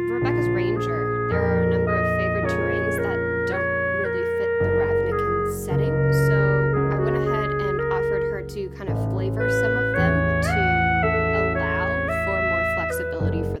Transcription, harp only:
Already playing: A#2 F#3 D#4 F4 A#4
0.21 A#1
1.30 F2
2.42 G#3 C#4 F4 A#4
4.60 F#1
5.70 C#2
6.75 G#3 C#4 F#4 A#4
8.88 A1
9.96 E2
11.02 A3 C#4 F#4 A4
13.20 F#1

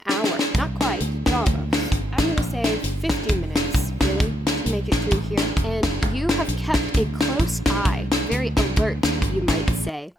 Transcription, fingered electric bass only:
0.55 C2
1.01 D2
1.27 D#2
1.47 D2
1.92 G#1
2.19 A1
2.38 A#1
2.84 G1
3.30 F1
3.75 C2
4.01 C#2
4.20 D2
4.66 C2
4.92 A#1
5.12 A1
5.57 F1
5.84 F#1
6.03 G1
6.48 B1
6.95 D2
7.40 A#1
7.66 B1
7.86 C2
8.32 D2
8.58 C2
8.77 D2
9.04 D#2
9.22 G#1
9.49 A1
9.68 A#1

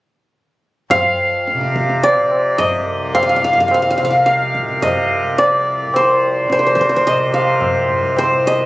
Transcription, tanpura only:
0.92 F2
1.54 C3
2.16 C3
2.78 C2
3.40 F2
4.01 C3
4.63 C3
5.23 C2
5.85 F2
6.47 C3
7.09 C3
7.71 C2
8.31 F2

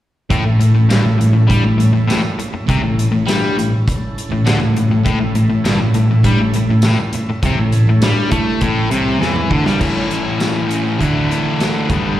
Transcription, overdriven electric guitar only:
0.31 A2
0.45 A2
0.59 A2
0.75 A2
0.89 G2
1.04 A2
1.18 A2
1.33 A2
1.47 G3
1.64 A2
1.78 A2
1.93 A2
2.08 A2
2.23 muted overdriven electric guitar stroke
2.39 muted overdriven electric guitar stroke
2.54 muted overdriven electric guitar stroke
2.69 C3
2.83 A2
3.12 A2
3.27 G3
3.57 A2
4.32 A2
4.46 D3
4.61 A2
4.77 A2
4.91 A2
5.05 A2
5.20 A2
5.35 A2
5.50 A2
5.64 G2
5.81 A2
5.95 A2
6.11 A2
6.26 G3
6.41 A2
6.56 A2
6.70 A2
6.84 A2
7.00 muted overdriven electric guitar stroke
7.15 muted overdriven electric guitar stroke
7.30 muted overdriven electric guitar stroke
7.45 C3
7.60 A2
7.89 A2
8.03 G3
8.32 A3
8.63 A2
8.91 C3
9.21 E3
9.53 D3
9.65 G3
9.80 A2 E3 A3 C#4 E4
10.99 D3 A3 D4 E4
11.89 G2 D3 G3 B3 D4

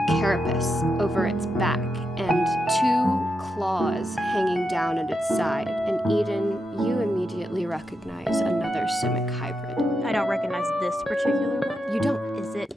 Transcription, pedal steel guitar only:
Already playing: G#5
2.31 G#5
2.67 A5
4.18 G#5
4.56 F#5
5.12 E5
5.66 E5
8.27 E5
8.64 F#5
10.13 E5
10.50 D5
11.06 C#5
11.62 C#5
11.70 D5
11.76 C#5

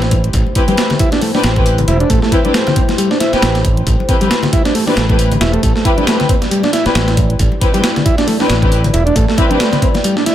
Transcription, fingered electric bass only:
Already playing: A1
0.34 A1
1.44 A1
1.88 E1
2.10 A1
3.33 muted fingered electric bass stroke
3.43 A1
3.87 A1
4.97 A1
5.41 E1
5.63 A1
6.86 muted fingered electric bass stroke
6.95 A1
7.39 A1
8.50 A1
8.94 E1
9.16 A1

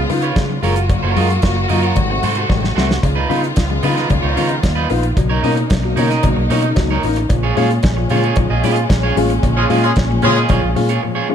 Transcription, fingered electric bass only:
0.10 C#3
0.36 C#3
0.63 F#1
1.03 F#1
1.16 F#2
1.44 F#1
1.70 F#2
1.97 G#1
2.23 G#2
2.50 A1
2.77 C2
3.03 C#2
3.30 C#3
3.57 C#2
3.83 C#3
4.11 C#2
4.23 C#2
4.37 C#3
4.64 D#2
4.90 A#1
5.17 B1
5.43 B2
5.71 B1
5.97 B2
6.24 B1
6.37 B1
6.50 B2
6.77 C#2
7.04 A1
7.30 A#1
7.57 A#2
7.84 A#1
8.11 A#2
8.37 A#1
8.50 A#1
8.64 A#2
8.90 A#1
9.17 A1
9.43 A#1
9.70 A#2
9.97 A#1
10.23 A#2
10.50 A#1
10.63 A#1
10.76 A#2

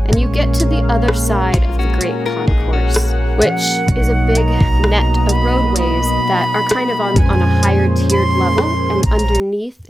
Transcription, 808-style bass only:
Already playing: G#1
0.13 A#1
1.54 A#1
2.48 A#1
3.42 F3
3.88 B1
4.61 B1
7.16 F2
9.04 A#1

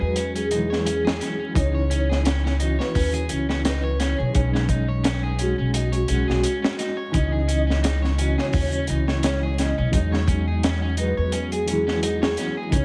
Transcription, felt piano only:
Already playing: F#3 G#3 D#4 F#4
0.50 F#3 G#3
0.55 E3
1.54 E3 C#4
1.60 D#4
2.60 E3 C#4 F#4
3.29 E3 C#4
4.33 G#3 C#4
4.38 D#4
5.40 G#3 C#4 G#4
6.07 G#3 C#4
6.12 F#4
7.12 E3 C#4
7.17 D#4
8.18 E3 C#4 F#4
8.86 E3 C#4
9.92 F#3 G#3
9.96 D#4
10.97 F#3 G#3 F#4
11.66 F#3 G#3
11.71 E3
12.70 E3 C#4
12.75 D#4

